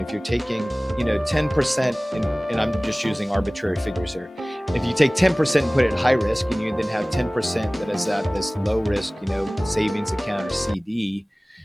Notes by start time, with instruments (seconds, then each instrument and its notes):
Already playing: grand piano A3 C4 D4 F4
0.08 clean electric guitar C4, closed hi-hat
0.28 analog synth bass C2, clean electric guitar A3, kick, closed hi-hat
0.40 muted trumpet C5, snare, clap, closed hi-hat
0.59 clean electric guitar G3, snare
0.70 analog synth bass C2, muted clean electric guitar stroke, open hi-hat
0.89 clean electric guitar A3, kick, closed hi-hat
1.00 analog synth bass D2, clean electric guitar C4, muted trumpet D5, closed hi-hat
1.20 muted clean electric guitar stroke
1.31 grand piano A3 C4 D4 G4, muted trumpet C5, kick, closed hi-hat
1.50 clean electric guitar A3, kick, closed hi-hat
1.61 analog synth bass C2, snare, clap, closed hi-hat
1.81 analog synth bass C2, clean electric guitar G3
1.92 muted trumpet D5, muted clean electric guitar stroke, open hi-hat
2.12 analog synth bass C2, clean electric guitar F3, snare, closed hi-hat
2.23 analog synth bass D2, grand piano A3 C4 D4 F4, kick, closed hi-hat
2.43 muted clean electric guitar stroke
2.53 analog synth bass D2, clean electric guitar C4, closed hi-hat
2.73 clean electric guitar A3, kick, closed hi-hat
2.84 analog synth bass D3, snare, clap, closed hi-hat
3.04 analog synth bass D3, clean electric guitar G3, snare
3.15 muted clean electric guitar stroke, open hi-hat
3.34 analog synth bass D2, clean electric guitar A3, kick, closed hi-hat
3.45 clean electric guitar C4, closed hi-hat
3.65 analog synth bass F2, muted clean electric guitar stroke
3.75 grand piano A3 C4 D4 F4, kick, closed hi-hat
3.96 analog synth bass F2, clean electric guitar A3, kick, closed hi-hat
4.38 clean electric guitar C4, muted trumpet G4
4.67 analog synth bass F2, analog synth pad D#3 A3 F4, clean electric guitar F3, grand piano A3 C4 D#4 G4, muted trumpet A4, kick, closed hi-hat, crash, tambourine
4.88 muted clean electric guitar stroke
4.98 grand piano A3 C4 D#4 G4, clean electric guitar A3, closed hi-hat, tambourine
5.18 analog synth bass D#2, kick, closed hi-hat
5.29 muted trumpet D5, snare, clap, closed hi-hat, tambourine
5.49 clean electric guitar C4, snare
5.59 analog synth bass D#2, grand piano A3 C4 D#4 G4, muted trumpet C5, muted clean electric guitar stroke, open hi-hat, tambourine
5.79 clean electric guitar D4, kick, closed hi-hat
5.91 analog synth bass F2, muted clean electric guitar stroke, closed hi-hat
6.10 clean electric guitar D#4
6.21 clean electric guitar D4, kick, closed hi-hat, tambourine
6.41 kick, closed hi-hat
6.51 analog synth bass D#2, clean electric guitar C4, muted trumpet C5, snare, clap, closed hi-hat, tambourine
6.72 analog synth bass D#2
6.82 muted clean electric guitar stroke, open hi-hat, tambourine
7.02 analog synth bass D#2, clean electric guitar D#4, snare, closed hi-hat
7.13 analog synth bass F2, grand piano A3 C4 D#4 F4, analog synth pad D#4, clean electric guitar F4, muted trumpet A4, kick, closed hi-hat, tambourine
7.43 analog synth bass F2, grand piano A3 C4 D#4 G4, muted trumpet G4, muted clean electric guitar stroke, closed hi-hat, tambourine
7.63 clean electric guitar D#4, kick, closed hi-hat
7.74 analog synth bass F3, muted trumpet A4, snare, clap, closed hi-hat, tambourine
7.94 analog synth bass F3, clean electric guitar C4, snare
8.05 grand piano A3 C4 D#4 A4, muted clean electric guitar stroke, open hi-hat, tambourine
8.24 analog synth bass F2, clean electric guitar D4, kick, closed hi-hat
8.35 clean electric guitar C4, closed hi-hat
8.55 analog synth bass G2, muted clean electric guitar stroke
8.66 kick, closed hi-hat, tambourine
8.85 analog synth bass G2, clean electric guitar D4, kick, closed hi-hat
8.96 clean electric guitar C4, snare, clap, closed hi-hat, tambourine
9.17 muted clean electric guitar stroke
9.27 muted trumpet G4, kick, open hi-hat, tambourine
9.47 clean electric guitar A3, snare, closed hi-hat
9.57 analog synth bass G1, analog synth pad F3 A#3 G4, clean electric guitar G3, grand piano A#3 D4 F4 A4, muted trumpet A4, kick, closed hi-hat, tambourine
9.78 muted clean electric guitar stroke
9.88 grand piano A#3 D4 F4 A4, clean electric guitar A#3, closed hi-hat, tambourine
10.08 analog synth bass F1, kick, closed hi-hat
10.19 muted trumpet D5, snare, clap, closed hi-hat, tambourine
10.39 clean electric guitar C4, snare
10.49 analog synth bass F1, grand piano A#3 D4 F4 A#4, muted trumpet C5, muted clean electric guitar stroke, open hi-hat, tambourine
10.69 clean electric guitar D4, kick, closed hi-hat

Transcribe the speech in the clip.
If you're taking you know 10% and and i'm just using arbitrary figures here. If you take 10% and put it at high risk and you then have 10% that is at this low risk you know savings account or cd